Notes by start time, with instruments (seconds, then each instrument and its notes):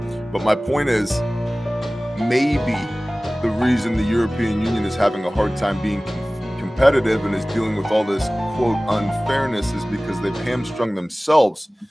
Already playing: fretless electric bass A#1, nylon-string guitar A#2 F3 D4 F4, steel-string acoustic guitar F3, upright piano F4 G#4 D5
0.01 nylon-string guitar G#3, closed hi-hat
0.38 steel-string acoustic guitar F3 G#3 D4, nylon-string guitar D4, cross-stick, closed hi-hat
0.74 fretless electric bass A#1, nylon-string guitar G#3, closed hi-hat
1.10 fretless electric bass A#1, nylon-string guitar A#2 F3 A#3 D4 F4, steel-string acoustic guitar F3, upright piano F4 D5, string section A#4 D5 F5 D6, kick, ride
1.46 nylon-string guitar F3, steel-string acoustic guitar F3 A#3 D4, ride
1.66 upright piano D5
1.81 nylon-string guitar D4, snare, ride
2.17 steel-string acoustic guitar F3 A#3 D4, nylon-string guitar F4, upright piano F5, ride
2.52 fretless electric bass G#1, nylon-string guitar G#2 D#3 D#4, steel-string acoustic guitar D#3, string section B4 D#5 G#5 D#6, upright piano B4 D#5, kick, ride
2.56 nylon-string guitar G#4
2.74 upright piano F#5
2.88 fretless electric bass G#1, nylon-string guitar D#3, steel-string acoustic guitar B3, ride
3.08 upright piano F5
3.22 fretless electric bass F1, steel-string acoustic guitar D#3 B3 D#4, upright piano D#5, snare, ride
3.43 upright piano D#5
3.58 nylon-string guitar F2, upright piano B4 F#5, ride
3.94 fretless electric bass E1, nylon-string guitar E2, steel-string acoustic guitar E3, string section E5 F#5 E6, kick, ride
4.29 nylon-string guitar E3, steel-string acoustic guitar B3 E4 F#4, ride
4.64 nylon-string guitar F#4, snare, ride
5.00 steel-string acoustic guitar B3 E4 F#4, nylon-string guitar F#4, ride
5.35 fretless electric bass C#2, nylon-string guitar C#3 F#3 G#3 C#4 F#4, steel-string acoustic guitar F#3, string section G#4 C#5 C#6, kick, ride
5.70 fretless electric bass C#2, nylon-string guitar F#3, steel-string acoustic guitar C#4, ride
6.05 fretless electric bass A#1, steel-string acoustic guitar G#3 C#4 G#4, snare, ride
6.41 nylon-string guitar A#2, ride
6.76 fretless electric bass G#1, nylon-string guitar G#2, steel-string acoustic guitar F#3, string section G#4 D#5 F#5 B5, upright piano B4 D#5, kick, ride
7.12 nylon-string guitar D#3, steel-string acoustic guitar B3 D#4 G#4, ride
7.30 upright piano D#5
7.48 nylon-string guitar F#2, snare, ride
7.83 nylon-string guitar G#2, steel-string acoustic guitar B3 D#4 G#4, upright piano F#5, ride
8.17 fretless electric bass A1, nylon-string guitar A2, steel-string acoustic guitar F3, string section C5 F5 C6, upright piano C5 F5, kick, ride
8.39 upright piano A5
8.54 fretless electric bass A1, nylon-string guitar A3, steel-string acoustic guitar D#4, ride
8.70 upright piano G5 A5
8.90 fretless electric bass A1, steel-string acoustic guitar C4 D#4, nylon-string guitar D#4, upright piano F5, snare, ride
9.09 upright piano F5
9.25 nylon-string guitar D#4, upright piano D#5 A#5, ride
9.61 fretless electric bass A#1, nylon-string guitar A#2, steel-string acoustic guitar F3, string section A#4 D#6, kick, ride
9.97 nylon-string guitar D#3, steel-string acoustic guitar A#3 D#4 A#4, ride
10.33 nylon-string guitar D#4, snare, ride
10.68 steel-string acoustic guitar A#3 D#4 A#4, nylon-string guitar F4, ride